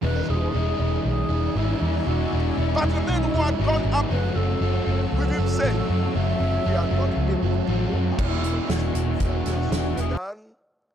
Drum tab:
CC |--------|--------|--------|--------|
HH |--------|--------|--------|--------|
SD |--------|--------|--------|--------|
BD |--------|--------|--------|--------|

CC |x-------|
HH |-xxxxxxx|
SD |--o--oo-|
BD |o---o---|